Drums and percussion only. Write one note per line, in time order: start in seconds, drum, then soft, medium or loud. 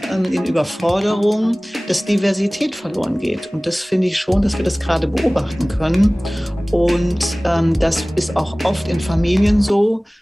0.03 snare loud
0.03 closed hi-hat medium
0.16 high conga medium
0.25 finger snap medium
0.37 closed hi-hat medium
0.46 closed hi-hat medium
0.46 high conga medium
0.79 finger snap soft
0.79 closed hi-hat medium
0.79 high conga loud
0.89 kick loud
0.89 closed hi-hat medium
1.01 finger snap soft
1.10 high conga medium
1.23 closed hi-hat medium
1.32 closed hi-hat medium
1.44 high conga medium
1.53 closed hi-hat medium
1.75 snare loud
1.75 closed hi-hat medium
1.87 high conga loud
2.08 closed hi-hat medium
2.18 closed hi-hat medium
2.18 high conga medium
2.30 kick medium
2.51 closed hi-hat medium
2.51 high conga loud
2.51 low conga loud
2.61 kick loud
2.61 closed hi-hat medium
2.73 finger snap medium
2.82 high conga medium
2.94 closed hi-hat medium
2.94 low conga medium
3.03 closed hi-hat medium
3.15 high conga medium
3.25 closed hi-hat soft
3.25 low conga medium
3.37 snare soft
4.32 kick loud
4.32 closed hi-hat medium
4.53 snare medium
4.53 high bongo medium
4.53 high conga medium
4.65 closed hi-hat medium
4.65 low conga medium
4.75 closed hi-hat medium
4.86 high bongo medium
4.86 high conga medium
4.96 open hi-hat medium
5.18 finger snap medium
5.18 snare loud
5.18 closed hi-hat medium
5.30 high bongo medium
5.30 high conga loud
5.30 low conga loud
5.39 closed hi-hat medium
5.50 closed hi-hat medium
5.50 low conga loud
5.61 closed hi-hat medium
5.61 high bongo medium
5.61 high conga medium
5.73 kick medium
5.94 finger snap medium
5.94 high conga loud
6.03 kick loud
6.03 closed hi-hat medium
6.03 high bongo medium
6.24 high conga medium
6.37 closed hi-hat medium
6.37 high bongo medium
6.37 low conga loud
6.46 closed hi-hat medium
6.58 high conga medium
6.68 open hi-hat medium
6.79 high bongo medium
6.89 snare loud
6.89 closed hi-hat medium
7.01 high conga medium
7.01 low conga medium
7.10 closed hi-hat medium
7.10 high bongo medium
7.23 finger snap medium
7.23 closed hi-hat medium
7.23 low conga medium
7.32 snare medium
7.32 closed hi-hat medium
7.32 high conga medium
7.53 high bongo medium
7.66 high conga medium
7.75 kick loud
7.75 closed hi-hat medium
7.88 high bongo medium
7.96 snare medium
7.96 high conga loud
8.08 closed hi-hat medium
8.08 low conga medium
8.18 closed hi-hat medium
8.30 high bongo medium
8.30 high conga medium
8.39 open hi-hat medium
8.60 finger snap medium
8.60 snare loud
8.60 closed hi-hat medium
8.60 high bongo medium
8.72 high conga loud
8.72 low conga loud
8.82 closed hi-hat medium
8.94 closed hi-hat medium
8.94 low conga loud
9.03 closed hi-hat medium
9.03 high bongo soft
9.03 high conga medium
9.16 kick medium
9.37 finger snap medium
9.37 high bongo medium
9.37 high conga loud
9.46 kick loud
9.46 closed hi-hat medium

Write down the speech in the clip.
ähm, in Überforderung, dass Diversität verloren geht. Und das finde ich schon, dass wir das gerade beobachten können. Und ähm, das ist auch oft in Familien so,